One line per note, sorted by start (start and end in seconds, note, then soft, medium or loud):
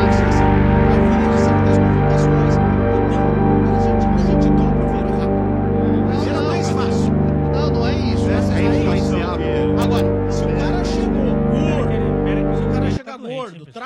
0.00 12.83 G1 medium
0.00 12.82 D2 medium
0.00 12.83 G3 medium
0.00 12.83 D4 medium
0.00 12.86 G4 medium
0.00 12.84 A#4 medium
0.00 12.83 G5 medium
12.83 12.97 G1 medium
12.83 12.97 D2 medium